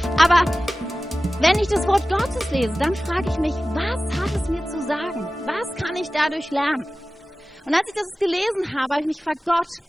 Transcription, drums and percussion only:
0.03 closed hi-hat medium
0.03 high conga medium
0.16 kick medium
0.25 closed hi-hat medium
0.47 kick loud
0.47 closed hi-hat soft
0.47 high conga medium
0.53 closed hi-hat medium
0.68 snare loud
0.68 closed hi-hat medium
0.81 high conga medium
0.90 closed hi-hat medium
1.03 closed hi-hat soft
1.11 closed hi-hat medium
1.11 high conga medium
1.24 closed hi-hat soft
1.24 low conga medium
1.33 closed hi-hat soft
1.46 high conga loud
1.54 kick loud
1.54 closed hi-hat medium
1.76 closed hi-hat medium
1.76 high conga loud
1.98 closed hi-hat medium
2.19 kick loud
2.19 snare medium
2.19 closed hi-hat soft
2.19 high conga medium
2.26 closed hi-hat medium
2.41 snare loud
2.41 closed hi-hat medium
2.54 high conga loud
2.54 low conga medium
2.62 closed hi-hat soft
2.62 low conga medium
2.75 closed hi-hat soft
2.75 low conga medium
2.84 closed hi-hat medium
2.84 high conga medium
2.97 closed hi-hat soft
3.05 closed hi-hat soft
3.19 high conga loud
3.27 kick loud
4.13 snare medium
4.26 snare medium
4.35 kick medium

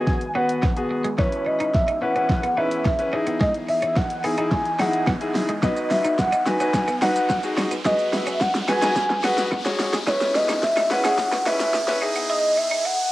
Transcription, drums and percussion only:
0.07 kick loud
0.07 snare medium
0.21 closed hi-hat soft
0.49 closed hi-hat medium
0.63 kick loud
0.63 snare medium
0.76 closed hi-hat medium
1.04 closed hi-hat medium
1.18 kick loud
1.18 snare medium
1.32 closed hi-hat medium
1.60 closed hi-hat medium
1.74 kick loud
1.74 snare medium
1.88 closed hi-hat medium
2.16 closed hi-hat medium
2.29 kick loud
2.29 snare medium
2.43 closed hi-hat medium
2.71 closed hi-hat medium
2.85 kick loud
2.85 snare medium
2.99 closed hi-hat medium
3.27 closed hi-hat medium
3.41 kick loud
3.41 snare medium
3.54 closed hi-hat medium
3.68 open hi-hat medium
3.82 closed hi-hat medium
3.96 kick loud
3.96 snare medium
4.10 closed hi-hat medium
4.24 open hi-hat medium
4.38 closed hi-hat medium
4.52 kick loud
4.52 snare medium
4.66 closed hi-hat soft
4.79 snare medium
4.79 open hi-hat medium
4.94 closed hi-hat medium
5.07 kick loud
5.07 snare medium
5.21 closed hi-hat medium
5.35 snare medium
5.35 open hi-hat medium
5.49 closed hi-hat medium
5.63 kick loud
5.63 snare medium
5.63 shaker medium
5.77 closed hi-hat medium
5.77 shaker medium
5.91 snare medium
5.91 open hi-hat medium
5.91 shaker soft
6.05 closed hi-hat medium
6.05 shaker medium
6.19 kick loud
6.19 snare medium
6.19 shaker medium
6.32 closed hi-hat medium
6.32 shaker medium
6.46 snare medium
6.46 open hi-hat medium
6.46 shaker medium
6.60 closed hi-hat medium
6.60 shaker medium
6.74 kick loud
6.74 snare loud
6.74 shaker medium
6.88 closed hi-hat medium
6.88 shaker medium
7.02 snare medium
7.02 open hi-hat medium
7.02 shaker medium
7.16 closed hi-hat medium
7.16 shaker medium
7.30 kick loud
7.30 snare medium
7.30 shaker medium
7.43 closed hi-hat medium
7.43 shaker medium
7.57 snare medium
7.57 open hi-hat medium
7.57 shaker medium
7.71 closed hi-hat medium
7.71 shaker medium
7.85 kick loud
7.85 snare loud
7.85 shaker medium
7.99 closed hi-hat medium
7.99 shaker medium
8.13 snare loud
8.13 open hi-hat medium
8.13 shaker soft
8.27 closed hi-hat medium
8.27 shaker medium
8.41 kick loud
8.41 snare loud
8.41 shaker medium
8.55 snare loud
8.55 closed hi-hat medium
8.55 shaker medium
8.68 snare loud
8.68 open hi-hat medium
8.68 shaker medium
8.82 snare loud
8.82 closed hi-hat medium
8.82 shaker medium
8.96 kick loud
8.96 snare loud
8.96 shaker medium
9.10 snare loud
9.10 closed hi-hat medium
9.10 shaker medium
9.24 snare loud
9.24 open hi-hat medium
9.24 shaker medium
9.38 snare loud
9.38 closed hi-hat medium
9.38 shaker medium
9.52 kick loud
9.52 snare loud
9.52 shaker medium
9.65 snare loud
9.65 closed hi-hat medium
9.65 shaker medium
9.80 snare loud
9.80 open hi-hat medium
9.80 shaker medium
9.93 snare loud
9.93 closed hi-hat medium
9.93 shaker medium
10.07 kick loud
10.07 snare loud
10.07 shaker medium
10.21 snare loud
10.21 closed hi-hat medium
10.21 shaker medium
10.35 snare loud
10.35 open hi-hat medium
10.35 shaker soft
10.49 snare loud
10.49 closed hi-hat medium
10.49 shaker medium
10.63 kick loud
10.63 snare loud
10.63 shaker medium
10.77 snare loud
10.77 closed hi-hat medium
10.77 shaker medium
10.91 snare loud
10.91 open hi-hat medium
10.91 shaker medium
11.05 snare loud
11.05 closed hi-hat medium
11.05 shaker medium
11.18 kick loud
11.18 snare loud
11.18 shaker medium
11.32 snare loud
11.32 closed hi-hat medium
11.32 shaker medium
11.46 snare loud
11.46 open hi-hat medium
11.46 shaker medium
11.60 snare loud
11.60 closed hi-hat medium
11.60 shaker medium
11.74 snare loud
11.74 shaker medium
11.88 snare loud
11.88 closed hi-hat medium
11.88 shaker medium
12.02 open hi-hat medium
12.02 shaker medium
12.16 closed hi-hat medium
12.16 shaker medium

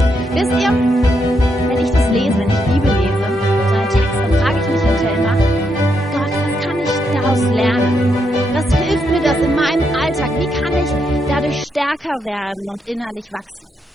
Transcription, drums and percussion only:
1.03 taiko medium
1.38 taiko medium
1.93 taiko medium
2.11 taiko high medium
2.29 taiko high medium
2.48 taiko low-mid medium
2.66 taiko low medium
2.84 taiko medium
3.94 taiko medium
4.30 taiko medium
4.85 taiko medium
5.39 taiko medium
8.69 taiko soft

